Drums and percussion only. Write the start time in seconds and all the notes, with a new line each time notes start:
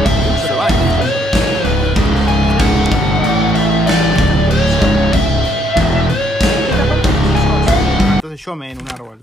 0.06 kick, crash
0.38 crash
0.69 kick, crash
1.01 crash
1.33 kick, snare, crash
1.65 crash
1.96 kick, crash
2.15 snare
2.28 crash
2.59 kick, crash
2.92 kick, crash
3.24 crash
3.55 crash
3.87 snare, crash
4.18 kick, crash
4.51 crash
4.69 snare
4.82 kick, crash
5.13 kick, crash
5.45 crash
5.77 kick, crash
6.09 crash
6.41 kick, snare, crash
6.72 crash
7.04 kick, crash
7.23 snare
7.36 crash
7.68 kick, crash
8.00 kick, crash